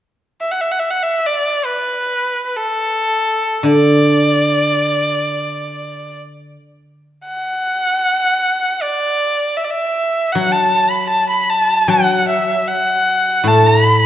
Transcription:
0.41 E5
0.51 F#5
0.60 E5
0.71 F#5
0.79 E5
0.90 F#5
1.03 E5
1.27 D5
1.65 B4
2.45 B4
2.56 A4
3.63 D3 D5
7.26 F#5
8.82 D5
9.57 E5
9.64 D5
9.71 E5
10.32 F#3 F#5
10.52 A5
10.91 B5
11.07 A5
11.30 B5
11.49 A5
11.88 F#3 F#5
12.29 E5
12.68 F#5
13.44 A2 A5
13.67 B5

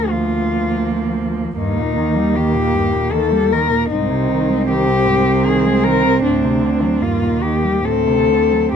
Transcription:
Already playing: D2 A#4
0.09 F3 A#3 F4
1.57 D#2 G2 A#3 D#4
1.78 A#2
1.97 D#3
2.16 G3
2.36 D#3 G4
2.55 A#2
2.75 G2
2.93 A#2
3.12 D#3 A4
3.31 G3
3.52 D#3 A#4
3.71 A#2
3.90 C2 G#2 C4 D#4
4.11 C3
4.29 D#3
4.49 G#3
4.68 D#3 G4
4.87 C3
5.07 G#2
5.26 C3
5.46 D#3 G#4
5.66 G#3
5.84 D#3 A#4
6.05 C3
6.24 D2 A2 D4
6.44 C3
6.63 D3
6.83 F#3
7.02 D#2 G2 A#3 F4
7.22 A#2
7.42 D#3 G4
7.64 G3
7.84 D2 A2 C4 A4
8.06 C3
8.29 D3
8.51 F#3

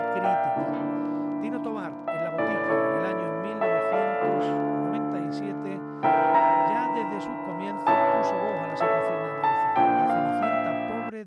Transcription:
Already playing: A#1 A#3 D4 F4 A#4 D5 E5 F5
0.24 D5 E5 G5
0.56 G1 A#3 D4 E4
2.08 E5
2.38 A1 A3 C#4 E4 D5
2.68 E4 A4 C#5
3.61 A4 C#5 E5
3.92 A4 D5 F5
4.21 D2 A3 D4 F4
6.03 G1 E3 E4 A#4 E5 G5
6.34 E5 G5 A#5
7.87 A1 E3 C#4 E4 C#5 E5 A5
8.80 A4 C#5 E5
9.43 A5
9.76 A#1 F3 A#3 D4 G5
10.09 F5
10.42 E5

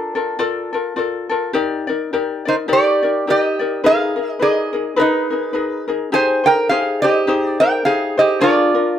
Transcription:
Already playing: D4 F4 A4 A#4 D5
0.15 F4 A4 A#4
0.39 F4 A4 A#4 D5
0.73 F4 A4 A#4
0.96 F4 A4 A#4 D5
1.29 F4 A4 A#4
1.53 D#4 G4 A#4 D5
1.87 D#4 A#4 D5
2.13 D#4 G4 A#4 D5
2.45 D#4 A#4 C5 D5
2.68 D#4 G4 A#4 D5
2.73 G4 D5
3.02 D#4 A#4 D5
3.27 D#4 G4 A#4 D5 D#5
3.59 D#4 A#4 D5
3.84 D#4 G#4 A#4 B4 F5
4.16 D#4 G#4 A#4
4.31 D#5
4.39 D#4 G#4 A#4 B4 D#5
4.73 D#4 G#4 A#4
4.96 D#4 G#4 A#4 B4
5.01 D#4
5.30 D#4 G#4 A#4
5.53 D#4 G#4 A#4 B4
5.88 D#4 G#4 A#4
6.12 D#4 G4 G#4 C5 G#5
6.44 D#4 G#4 A#4 C5 G5
6.69 D#4 G4 G#4 C5 F5
7.02 D#4 G4 G#4 C5 D#5
7.27 D#4 G4 G#4 C5
7.45 D5
7.60 D#4 G#4 A#4 C5 G5
7.85 D#4 G4 G#4 C5 F5
8.17 D#4 G4 G#4 C5 D#5
8.41 D4 F4 G#4 A#4 D5
8.74 D4 F4 A#4

